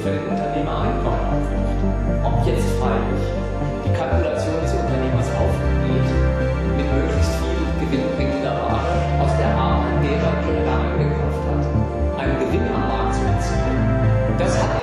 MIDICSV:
0, 0, Header, 1, 6, 480
1, 0, Start_track
1, 0, Key_signature, -1, "minor"
1, 0, Tempo, 508475
1, 46, Time_signature, 4, 2, 24, 8
1, 13965, End_track
2, 0, Start_track
2, 0, Title_t, "Synth texture"
2, 0, Program_c, 0, 99
2, 47, Note_on_c, 0, 81, 79
2, 48, Note_on_c, 0, 70, 79
2, 13965, Note_off_c, 0, 70, 0
2, 13965, Note_off_c, 0, 81, 0
2, 13965, End_track
3, 0, Start_track
3, 0, Title_t, "Soft synth lead"
3, 0, Program_c, 1, 80
3, 51, Note_on_c, 1, 74, 108
3, 290, Note_on_c, 1, 77, 117
3, 304, Note_off_c, 1, 74, 0
3, 1011, Note_on_c, 1, 76, 109
3, 1025, Note_off_c, 1, 77, 0
3, 1251, Note_on_c, 1, 74, 102
3, 1265, Note_off_c, 1, 76, 0
3, 1728, Note_on_c, 1, 76, 100
3, 1742, Note_off_c, 1, 74, 0
3, 1961, Note_off_c, 1, 76, 0
3, 1967, Note_on_c, 1, 74, 106
3, 2190, Note_off_c, 1, 74, 0
3, 2208, Note_on_c, 1, 70, 98
3, 2928, Note_on_c, 1, 72, 96
3, 2942, Note_off_c, 1, 70, 0
3, 3164, Note_on_c, 1, 74, 97
3, 3179, Note_off_c, 1, 72, 0
3, 3647, Note_on_c, 1, 72, 91
3, 3661, Note_off_c, 1, 74, 0
3, 3881, Note_off_c, 1, 72, 0
3, 3887, Note_on_c, 1, 74, 101
3, 4110, Note_off_c, 1, 74, 0
3, 4128, Note_on_c, 1, 76, 96
3, 4363, Note_on_c, 1, 77, 94
3, 4377, Note_off_c, 1, 76, 0
3, 4604, Note_on_c, 1, 76, 100
3, 4618, Note_off_c, 1, 77, 0
3, 4837, Note_off_c, 1, 76, 0
3, 4843, Note_on_c, 1, 74, 103
3, 5562, Note_on_c, 1, 72, 96
3, 5576, Note_off_c, 1, 74, 0
3, 6164, Note_on_c, 1, 74, 93
3, 6178, Note_off_c, 1, 72, 0
3, 6522, Note_on_c, 1, 76, 91
3, 6536, Note_off_c, 1, 74, 0
3, 7244, Note_off_c, 1, 76, 0
3, 7486, Note_on_c, 1, 72, 84
3, 7724, Note_on_c, 1, 74, 96
3, 7738, Note_off_c, 1, 72, 0
3, 7968, Note_on_c, 1, 77, 99
3, 7982, Note_off_c, 1, 74, 0
3, 8621, Note_off_c, 1, 77, 0
3, 8626, Note_on_c, 1, 77, 67
3, 8690, Note_on_c, 1, 76, 98
3, 8705, Note_off_c, 1, 77, 0
3, 8930, Note_on_c, 1, 74, 97
3, 8944, Note_off_c, 1, 76, 0
3, 9410, Note_on_c, 1, 76, 90
3, 9424, Note_off_c, 1, 74, 0
3, 9646, Note_off_c, 1, 76, 0
3, 9651, Note_on_c, 1, 74, 101
3, 9890, Note_on_c, 1, 70, 93
3, 9904, Note_off_c, 1, 74, 0
3, 10265, Note_on_c, 1, 72, 75
3, 10279, Note_off_c, 1, 70, 0
3, 10351, Note_on_c, 1, 70, 75
3, 10365, Note_off_c, 1, 72, 0
3, 10434, Note_on_c, 1, 69, 78
3, 10448, Note_off_c, 1, 70, 0
3, 10521, Note_on_c, 1, 70, 78
3, 10535, Note_off_c, 1, 69, 0
3, 10615, Note_on_c, 1, 72, 95
3, 10629, Note_off_c, 1, 70, 0
3, 10851, Note_on_c, 1, 74, 101
3, 10865, Note_off_c, 1, 72, 0
3, 11328, Note_off_c, 1, 74, 0
3, 11333, Note_on_c, 1, 74, 97
3, 11567, Note_on_c, 1, 76, 111
3, 11581, Note_off_c, 1, 74, 0
3, 11808, Note_on_c, 1, 79, 118
3, 11822, Note_off_c, 1, 76, 0
3, 12527, Note_on_c, 1, 77, 106
3, 12542, Note_off_c, 1, 79, 0
3, 12768, Note_on_c, 1, 76, 104
3, 12783, Note_off_c, 1, 77, 0
3, 13249, Note_on_c, 1, 72, 91
3, 13263, Note_off_c, 1, 76, 0
3, 13481, Note_off_c, 1, 72, 0
3, 13486, Note_on_c, 1, 74, 103
3, 13732, Note_on_c, 1, 76, 104
3, 13746, Note_off_c, 1, 74, 0
3, 13965, Note_off_c, 1, 76, 0
3, 13965, End_track
4, 0, Start_track
4, 0, Title_t, "Analog synth pad"
4, 0, Program_c, 2, 89
4, 43, Note_on_c, 2, 67, 89
4, 44, Note_on_c, 2, 50, 77
4, 45, Note_on_c, 2, 58, 72
4, 47, Note_on_c, 2, 55, 73
4, 1945, Note_off_c, 2, 67, 0
4, 1968, Note_on_c, 2, 65, 87
4, 3847, Note_off_c, 2, 50, 0
4, 3848, Note_off_c, 2, 58, 0
4, 3868, Note_off_c, 2, 65, 0
4, 3889, Note_on_c, 2, 60, 73
4, 3890, Note_on_c, 2, 52, 78
4, 3890, Note_on_c, 2, 67, 91
4, 7689, Note_off_c, 2, 55, 0
4, 7690, Note_off_c, 2, 52, 0
4, 7690, Note_off_c, 2, 60, 0
4, 7690, Note_off_c, 2, 67, 0
4, 7723, Note_on_c, 2, 53, 75
4, 7723, Note_on_c, 2, 65, 86
4, 7724, Note_on_c, 2, 50, 79
4, 9644, Note_on_c, 2, 55, 74
4, 11527, Note_off_c, 2, 50, 0
4, 11527, Note_off_c, 2, 53, 0
4, 11527, Note_off_c, 2, 65, 0
4, 11564, Note_on_c, 2, 64, 85
4, 11567, Note_on_c, 2, 48, 81
4, 11567, Note_on_c, 2, 60, 75
4, 13965, Note_off_c, 2, 48, 0
4, 13965, Note_off_c, 2, 55, 0
4, 13965, Note_off_c, 2, 60, 0
4, 13965, Note_off_c, 2, 64, 0
4, 13965, End_track
5, 0, Start_track
5, 0, Title_t, "Synth arpeggio sound"
5, 0, Program_c, 3, 84
5, 47, Note_on_c, 3, 43, 99
5, 168, Note_off_c, 3, 43, 0
5, 287, Note_on_c, 3, 55, 72
5, 408, Note_off_c, 3, 55, 0
5, 526, Note_on_c, 3, 50, 98
5, 599, Note_off_c, 3, 50, 0
5, 767, Note_on_c, 3, 43, 74
5, 839, Note_off_c, 3, 43, 0
5, 1005, Note_on_c, 3, 46, 95
5, 1078, Note_off_c, 3, 46, 0
5, 1244, Note_on_c, 3, 50, 98
5, 1366, Note_off_c, 3, 50, 0
5, 1486, Note_on_c, 3, 43, 71
5, 1607, Note_off_c, 3, 43, 0
5, 1725, Note_on_c, 3, 55, 71
5, 1798, Note_off_c, 3, 55, 0
5, 1965, Note_on_c, 3, 53, 80
5, 2038, Note_off_c, 3, 53, 0
5, 2206, Note_on_c, 3, 46, 70
5, 2327, Note_off_c, 3, 46, 0
5, 2446, Note_on_c, 3, 43, 71
5, 2567, Note_off_c, 3, 43, 0
5, 2684, Note_on_c, 3, 55, 101
5, 2807, Note_off_c, 3, 55, 0
5, 2925, Note_on_c, 3, 43, 101
5, 3047, Note_off_c, 3, 43, 0
5, 3167, Note_on_c, 3, 55, 73
5, 3288, Note_off_c, 3, 55, 0
5, 3406, Note_on_c, 3, 50, 100
5, 3479, Note_off_c, 3, 50, 0
5, 3646, Note_on_c, 3, 43, 72
5, 3719, Note_off_c, 3, 43, 0
5, 3885, Note_on_c, 3, 40, 99
5, 3958, Note_off_c, 3, 40, 0
5, 4125, Note_on_c, 3, 43, 95
5, 4247, Note_off_c, 3, 43, 0
5, 4366, Note_on_c, 3, 36, 75
5, 4487, Note_off_c, 3, 36, 0
5, 4605, Note_on_c, 3, 48, 74
5, 4678, Note_off_c, 3, 48, 0
5, 4846, Note_on_c, 3, 46, 76
5, 4919, Note_off_c, 3, 46, 0
5, 5085, Note_on_c, 3, 40, 72
5, 5207, Note_off_c, 3, 40, 0
5, 5327, Note_on_c, 3, 36, 72
5, 5448, Note_off_c, 3, 36, 0
5, 5566, Note_on_c, 3, 48, 101
5, 5687, Note_off_c, 3, 48, 0
5, 5805, Note_on_c, 3, 36, 98
5, 5927, Note_off_c, 3, 36, 0
5, 6043, Note_on_c, 3, 48, 73
5, 6166, Note_off_c, 3, 48, 0
5, 6284, Note_on_c, 3, 43, 100
5, 6358, Note_off_c, 3, 43, 0
5, 6525, Note_on_c, 3, 36, 75
5, 6598, Note_off_c, 3, 36, 0
5, 6765, Note_on_c, 3, 40, 101
5, 6838, Note_off_c, 3, 40, 0
5, 7005, Note_on_c, 3, 52, 100
5, 7078, Note_off_c, 3, 52, 0
5, 7242, Note_on_c, 3, 40, 74
5, 7426, Note_off_c, 3, 40, 0
5, 7484, Note_on_c, 3, 48, 98
5, 7606, Note_off_c, 3, 48, 0
5, 7725, Note_on_c, 3, 38, 100
5, 7847, Note_off_c, 3, 38, 0
5, 7965, Note_on_c, 3, 50, 75
5, 8087, Note_off_c, 3, 50, 0
5, 8204, Note_on_c, 3, 45, 100
5, 8278, Note_off_c, 3, 45, 0
5, 8445, Note_on_c, 3, 38, 72
5, 8518, Note_off_c, 3, 38, 0
5, 8685, Note_on_c, 3, 41, 101
5, 8758, Note_off_c, 3, 41, 0
5, 8925, Note_on_c, 3, 45, 99
5, 9047, Note_off_c, 3, 45, 0
5, 9165, Note_on_c, 3, 38, 73
5, 9287, Note_off_c, 3, 38, 0
5, 9405, Note_on_c, 3, 50, 72
5, 9478, Note_off_c, 3, 50, 0
5, 9646, Note_on_c, 3, 48, 79
5, 9719, Note_off_c, 3, 48, 0
5, 9887, Note_on_c, 3, 41, 75
5, 10008, Note_off_c, 3, 41, 0
5, 10127, Note_on_c, 3, 38, 75
5, 10248, Note_off_c, 3, 38, 0
5, 10367, Note_on_c, 3, 50, 99
5, 10488, Note_off_c, 3, 50, 0
5, 10607, Note_on_c, 3, 38, 98
5, 10728, Note_off_c, 3, 38, 0
5, 10847, Note_on_c, 3, 50, 76
5, 10968, Note_off_c, 3, 50, 0
5, 11086, Note_on_c, 3, 45, 99
5, 11159, Note_off_c, 3, 45, 0
5, 11325, Note_on_c, 3, 38, 76
5, 11399, Note_off_c, 3, 38, 0
5, 11566, Note_on_c, 3, 36, 102
5, 11639, Note_off_c, 3, 36, 0
5, 11806, Note_on_c, 3, 40, 99
5, 11927, Note_off_c, 3, 40, 0
5, 12046, Note_on_c, 3, 45, 74
5, 12167, Note_off_c, 3, 45, 0
5, 12285, Note_on_c, 3, 45, 72
5, 12358, Note_off_c, 3, 45, 0
5, 12525, Note_on_c, 3, 43, 81
5, 12598, Note_off_c, 3, 43, 0
5, 12765, Note_on_c, 3, 36, 77
5, 12887, Note_off_c, 3, 36, 0
5, 13007, Note_on_c, 3, 45, 74
5, 13128, Note_off_c, 3, 45, 0
5, 13244, Note_on_c, 3, 45, 98
5, 13367, Note_off_c, 3, 45, 0
5, 13485, Note_on_c, 3, 45, 100
5, 13607, Note_off_c, 3, 45, 0
5, 13725, Note_on_c, 3, 45, 70
5, 13847, Note_off_c, 3, 45, 0
5, 13965, End_track
6, 0, Start_track
6, 0, Title_t, "Analog synth bass"
6, 0, Program_c, 4, 38
6, 44, Note_on_c, 4, 31, 87
6, 3861, Note_off_c, 4, 31, 0
6, 3884, Note_on_c, 4, 36, 86
6, 7701, Note_off_c, 4, 36, 0
6, 7725, Note_on_c, 4, 38, 89
6, 11541, Note_off_c, 4, 38, 0
6, 11564, Note_on_c, 4, 33, 88
6, 13965, Note_off_c, 4, 33, 0
6, 13965, End_track
0, 0, End_of_file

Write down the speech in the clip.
für den Unternehmer Einkommen abwirft. Ob jetzt freilich die Kalkulation des Unternehmers aufgeht, mit möglichst viel gewinnbringender Ware aus der Arbeit derer, die er da eingekauft hat, einen Gewinn am Markt zu erzielen, das hat